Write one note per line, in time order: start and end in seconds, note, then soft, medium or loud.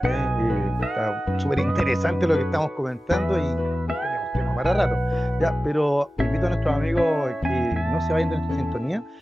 0.03 0.84 B1 medium
0.03 0.50 D#4 medium
0.03 0.49 F#4 medium
0.03 0.49 A4 medium
0.03 0.48 B4 medium
0.03 0.77 D#5 medium
0.03 0.82 G#5 loud
0.49 0.78 D#4 soft
0.49 0.79 F#4 medium
0.49 0.78 B4 medium
0.79 1.27 D#4 medium
0.79 1.26 F#4 medium
0.79 1.26 A4 medium
0.79 1.25 B4 medium
0.79 1.54 D#5 medium
0.79 1.60 F#5 loud
1.27 1.47 F#2 medium
1.27 2.04 D#4 soft
1.27 2.04 F#4 soft
1.27 2.03 B4 soft
1.56 2.56 F#2 medium
1.56 2.78 B4 medium
1.56 2.41 D#5 medium
2.03 2.33 D#4 soft
2.03 2.33 F#4 soft
2.03 2.33 B4 medium
2.33 3.11 D#4 medium
2.33 3.11 F#4 medium
2.33 3.10 A4 medium
2.33 3.10 B4 medium
2.41 2.78 C#5 medium
3.11 3.91 E2 medium
3.11 3.58 E4 medium
3.11 3.57 F#4 medium
3.11 3.57 G#4 medium
3.11 3.56 B4 medium
3.11 3.84 B4 medium
3.11 3.89 E5 medium
3.57 3.87 E4 soft
3.57 3.88 F#4 soft
3.57 3.87 B4 medium
3.88 4.35 E4 medium
3.88 4.35 F#4 medium
3.88 4.34 G#4 medium
3.88 4.33 B4 medium
3.88 4.62 E5 medium
3.88 4.65 G#5 loud
4.34 4.54 B1 medium
4.34 5.12 E4 soft
4.34 5.11 F#4 soft
4.34 5.10 B4 medium
4.64 5.64 B1 medium
4.64 5.38 B4 medium
4.64 5.38 F#5 medium
5.11 5.40 E4 soft
5.11 5.41 F#4 soft
5.11 5.40 B4 soft
5.40 6.19 E4 medium
5.40 6.18 F#4 medium
5.40 6.18 G#4 medium
5.40 6.18 B4 medium
6.18 6.99 A1 medium
6.18 6.66 C#4 medium
6.18 6.65 E4 medium
6.18 6.65 A4 medium
6.18 6.64 C#5 medium
6.18 6.93 C#5 medium
6.18 6.96 E5 medium
6.65 6.94 C#4 soft
6.65 6.95 E4 soft
6.65 6.95 C#5 medium
6.95 7.43 C#4 medium
6.95 7.42 E4 medium
6.95 7.43 A4 medium
6.95 7.41 C#5 medium
6.95 7.40 C#5 medium
6.95 7.45 E5 medium
7.42 7.62 E2 medium
7.42 8.20 C#4 soft
7.42 8.19 E4 soft
7.42 8.18 C#5 medium
7.42 7.75 G#5 medium
7.46 7.72 E5 medium
7.71 8.72 E2 medium
7.76 8.95 E5 medium
7.76 8.95 A5 medium
8.19 8.49 C#4 soft
8.19 8.49 E4 soft
8.19 8.49 C#5 soft
8.49 9.20 C#4 medium
8.49 9.20 E4 medium
8.49 9.20 A4 medium
8.49 9.20 C#5 medium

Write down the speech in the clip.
está súper interesante lo que estamos comentando y teníamos tema para rato. Ya, pero invito a nuestros amigos que no se vayan de nuestra sintonía,